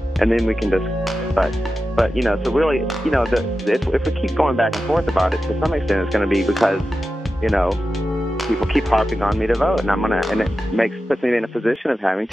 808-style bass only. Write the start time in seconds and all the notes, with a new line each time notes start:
Already playing: C#2
0.16 A1
0.39 A1
1.30 A1
1.53 A1
1.99 G#1
3.14 G#1
3.36 G#2
3.48 G#1
3.82 C#2
4.05 C#2
4.51 G#2
4.74 C#2
4.97 C#2
5.20 C#2
5.66 C#2
6.57 G#2
6.80 C#2
7.26 C#2
7.49 A1
7.72 A1
8.63 A1
8.86 A1
9.32 G#1
10.46 G#1